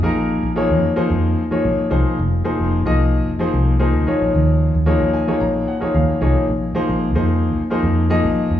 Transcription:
<<
  \new Staff \with { instrumentName = "Grand piano" } { \time 4/4 \key bes \minor \tempo 4 = 112 << { r1 | r1 | r4. aes''8 bes''8 ges''8 f''8 des''8 | r1 | } \\ { <f bes ees' aes' bes'>8. r16 <f bes ees' aes' des''>8 r16 <f bes ees' aes' c''>8. r16 <f bes ees' aes' des''>8 r16 <f bes ees' aes' c''>8 | r8 <f bes ees' aes' c''>8 r16 <f bes ees' aes' ees''>8. r16 <f bes ees' aes' c''>8 r16 <f bes ees' aes' c''>8 <f bes ees' aes' des''>8~ | <f bes ees' aes' des''>8. r16 <f bes ees' aes' des''>8 r16 <f bes ees' aes' des''>8. r16 <f bes ees' aes' des''>8 r16 <f bes ees' aes'>8 | r8 <f bes ees' aes' c''>8 r16 <f bes ees' aes' c''>8. r16 <f bes ees' aes' c''>8 r16 <f bes ees' aes' ees''>8. r16 | } >> }
  \new Staff \with { instrumentName = "Fingered electric bass" } { \clef bass \time 4/4 \key bes \minor bes,,8. bes,,8 f,16 r8 f,8 r8 bes,,16 r16 c,16 r16 | f,,8 r16 f,,8 c,8. f,,8 c,8. d,16 r16 bes,,16 | ees,8. ees,8 bes,,16 r8 bes,,8 r8 ees,16 r16 c,16 r16 | bes,,8 r16 bes,,8 f,8. bes,,8 f,8. bes,,16 r16 f,16 | }
>>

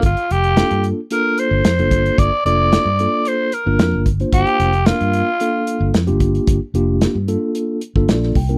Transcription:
<<
  \new Staff \with { instrumentName = "Tenor saxophone" } { \time 4/4 \key g \minor \tempo 4 = 112 f'8 g'4 r8 bes'8 c''4. | d''8 d''4. c''8 bes'4 r8 | g'4 f'2 r4 | r1 | }
  \new Staff \with { instrumentName = "Tine electric piano" } { \time 4/4 \key g \minor << { r1 | r1 | r1 | r2. d''8 g''8 | } \\ { r4 <bes d' f' a'>8. r16 <bes d' f' a'>4 r16 <bes d' f' a'>8.~ | <bes d' f' a'>16 r16 <bes d' f' a'>8. r16 <bes d' f' a'>4 r16 <bes d' f' bes'>8. r16 <bes d' f' c''>16~ | <bes d' f' c''>8. r16 <bes d' f' bes'>8. r16 <bes d' f' a'>4 r16 <bes d' f' g'>8.~ | <bes d' f' g'>16 r16 <bes d' f' g'>8. r16 <bes d' f' a'>4 r16 <bes d' f' a'>8. r16 <bes d' f' bes'>16 | } >> }
  \new Staff \with { instrumentName = "Fingered electric bass" } { \clef bass \time 4/4 \key g \minor g,,16 r16 f,,8. g,8 r4 g,,16 f,16 g,,8. | g,,16 r16 f,,8. g,8 r4 g,,16 f,16 g,,8. | g,,16 r16 f,,8. g,8 r4 g,,16 f,16 g,,8. | g,,16 r16 f,,8. g,8 r4 g,,16 bes,,8 c,8 | }
  \new DrumStaff \with { instrumentName = "Drums" } \drummode { \time 4/4 <hh bd>16 hh16 hh16 hh16 <hh sn>16 hh16 hh8 hh8 hh8 <hh sn>16 hh16 <hh bd>16 hh16 | <hh bd>8 hh8 <hh sn>8 hh8 hh8 hh8 <hh sn>8 <hh bd>16 hh16 | <hh bd>16 hh16 hh16 hh16 <hh sn>16 hh16 hh8 hh8 hh8 <hh sn>16 hh16 <hh bd>16 hh16 | <hh bd>8 hh8 <hh sn>8 hh8 hh8 hh16 bd16 <hh sn>16 sn16 <hho bd>16 hh16 | }
>>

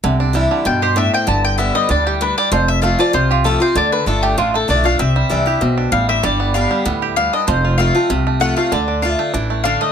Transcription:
<<
  \new Staff \with { instrumentName = "Mandolin" } { \time 4/4 \key c \major \tempo 4 = 193 r2 g''8 c''8 e''8 g''8 | a''8 g''8 e''8 ees''8 d''8 g'8 b'8 d''8 | c''8 e''8 f''8 d''8 c''8 f'8 a'8 c''8 | d''8 b'8 a'8 g'8 f'8 a'8 d''8 f''8 |
e''2. f''8 e''8 | d''4 f''4 r4 f''8 ees''8 | c''4 f''4 r4 fis''8 f''8 | d''4 f''4 r4 f''8 ees''8 | }
  \new Staff \with { instrumentName = "Five-string banjo" } { \time 4/4 \key c \major d8 d'8 g8 d8 d'8 g'8 d'8 c'8 | d4 b8 g8 d'8 g8 d'8 g8 | f4 a8 f8 f'8 g'8 f'8 c'8 | d8 d'8 d'8 a8 d'8 a8 d'8 a8 |
c'8 g8 d'8 g'8 c'8 d'8 g8 c'8 | g8 b8 d'8 g8 b8 g'8 b8 d'8 | f8 f'8 c'8 a8 f'8 a8 f'8 a8 | d8 d'8 d'8 a8 d'8 a8 d'8 a8 | }
  \new Staff \with { instrumentName = "Steel-string acoustic guitar" } { \time 4/4 \key c \major << { r4 <e g d' e'>4 r2 | r4 <d g b g'>4 r2 | r4 <f a c' f'>8 <c' f'>8 r4 <f a c' f'>8 <c' f'>8 | r4 <d a d' f'>4 r4 <d a d' f'>8 <d' f'>8 |
r4 <e g d' e'>8 <d' e'>8 r2 | r4 <d g b g'>4 r2 | r4 <f a c' f'>8 <c' f'>8 r4 <f a c' f'>8 <c' f'>8 | r4 <d a d' f'>4 r2 | } \\ { c2 b,4 a,4 | g,2 a,4 g,4 | f,2 c2 | d2 a,2 |
c2 b,4 a,4 | g,2 a,4 g,4 | f,2 c2 | d2 e4 d4 | } >> }
  \new Staff \with { instrumentName = "Upright bass" } { \clef bass \time 4/4 \key c \major c,2 g,2 | g,,2 d,2 | f,,2 c,2 | d,4 g,,4 a,,4 b,,4 |
c,4 c,4 b,,4 a,,4 | g,,2 d,2 | f,,2 c,2 | d,2 a,,2 | }
>>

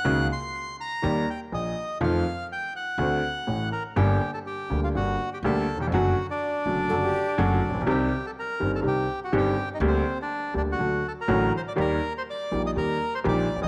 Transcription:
<<
  \new Staff \with { instrumentName = "Bandoneon" } { \time 4/4 \key d \phrygian \tempo 4 = 123 ges''8 c'''4 bes''4 g''8 ees''4 | f''4 g''8 ges''2 bes'8 | \key g \minor g'8. a'16 g'8. f'16 fis'8. g'16 a'8. g'16 | fis'8. d'2.~ d'16 |
g'8. a'16 bes'8. a'16 g'8. fis'16 g'8. ees'16 | c'8. d'8. d'16 fis'8. a'16 bes'8. c''16 d''16 | bes'8. c''16 d''8. ees''16 bes'8. c''16 d''8. ees''16 | }
  \new Staff \with { instrumentName = "Flute" } { \time 4/4 \key d \phrygian r1 | r1 | \key g \minor r1 | r2 a'16 g'8. fis'8. r16 |
r1 | r1 | r1 | }
  \new Staff \with { instrumentName = "Grand piano" } { \clef bass \time 4/4 \key d \phrygian <des, des ees bes des' ges'>8 r4. <ees, ees g bes g'>8 r8 <bes,, bes,>8 r8 | <f, ees f a c' f'>8 r4. <d, d a c' fis'>8 r8 <a,, a,>8 r8 | \key g \minor <g,, g, d g bes g'>8 r4 <d, d g bes g'>8 <g,, g, d g bes g'>8 r8 <d, d g bes g'>8 r32 ees,32 e,32 f,32 | <fis, d fis a fis'>8 r4 <fis, d fis a fis'>8 <fis, d fis a fis'>8 r8 <fis, d fis a fis'>8 r32 a,,32 bes,,32 b,,32 |
<c, c ees g c' g'>8 r4 <g,, g, ees g c' g'>8 <c, c ees g c' g'>8 r8 <g,, g, ees g c' g'>8 r8 | <d, d g bes g'>8 r4 <d, d g bes g'>8 <d, d fis a fis'>8 r8 <a,, a, d fis a fis'>8 r8 | <ees, ees g bes g'>8 r4 <bes,, bes, ees g bes g'>8 <ees, ees g bes g'>8 r8 <bes,, bes, ees g bes g'>8 r32 a,,32 bes,,32 r32 | }
  \new Staff \with { instrumentName = "Upright bass" } { \clef bass \time 4/4 \key d \phrygian des,16. r4. r32 ees,16. r8 r32 bes,,16. r8 r32 | f,16. r4. r32 d,16. r8 r32 a,,16. r8 r32 | \key g \minor g,,16. r4 r32 d,16. r32 g,,16. r8 r32 d,16. r8 r32 | fis,,16. r4 r32 fis,,16. r32 fis,,16. r8 r32 fis,,16. r16 a,,32 bes,,32 b,,32 |
c,16. r4 r32 g,,16. r32 c,16. r8 r32 g,,16. r8 r32 | d,16. r4 r32 d,16. r32 d,16. r8 r32 a,,16. r8 r32 | ees,16. r4 r32 bes,,16. r32 ees,16. r8 r32 bes,,16. r16 a,,32 bes,,32 r32 | }
>>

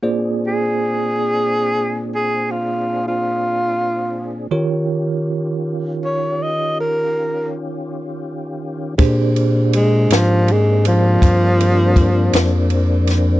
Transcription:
<<
  \new Staff \with { instrumentName = "Tine electric piano" } { \time 12/8 \key bes \mixolydian \tempo 4. = 54 <bes f' aes' c'' d''>1. | <ees f' g' bes' des''>1. | <d' g' aes' c''>1. | }
  \new Staff \with { instrumentName = "Tenor saxophone" } { \time 12/8 \key bes \mixolydian r8 aes'2~ aes'16 aes'8 f'8. f'2 | r2 des''8 ees''8 bes'4 r2 | r4 aes8 f8 aes8 f2. r8 | }
  \new Staff \with { instrumentName = "Tonewheel organ" } { \time 12/8 \key bes \mixolydian <bes, c' d' aes'>1. | <ees des' f' g'>1. | <bes c' d'>1. | }
  \new Staff \with { instrumentName = "Sub bass" } { \clef bass \time 12/8 \key bes \mixolydian r1. | r1. | bes,4. aes,4. g,4. f,4. | }
  \new DrumStaff \with { instrumentName = "Drums" } \drummode { \time 12/8 r4. r4. r4. r4. | r4. r4. r4. r4. | <bd cymr>8 cymr8 cymr8 <cymr sn>8 cymr8 cymr8 <bd cymr>8 cymr8 <bd cymr>8 <cymr sn>8 cymr8 <cymr sn>8 | }
>>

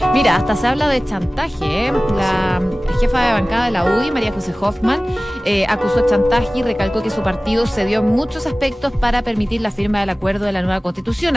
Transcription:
<<
  \new Staff \with { instrumentName = "Lute" } { \time 3/4 \key d \major \tempo 4 = 92 fis'2~ fis'8 g'8 | \key b \minor a'4. b'8 cis''4 | ais'4. fis'8 ais'8 r8 | b'4. e'8 d'8 cis'8 |
b2 r4 | }
  \new Staff \with { instrumentName = "Lute" } { \time 3/4 \key d \major <d a d'>2. | \key b \minor <d b fis'>2 <e cis' g'>4 | <fis, cis' fis'>2. | <g, b d'>4 <fis, b d'>4 <fis, ais cis'>4 |
<b, d'>2. | }
>>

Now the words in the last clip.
Mira, hasta se habla de chantaje. ¿eh? La jefa de bancada de la UDI, María José Hoffman, eh, acusó chantaje y recalcó que su partido cedió en muchos aspectos para permitir la firma del acuerdo de la nueva constitución.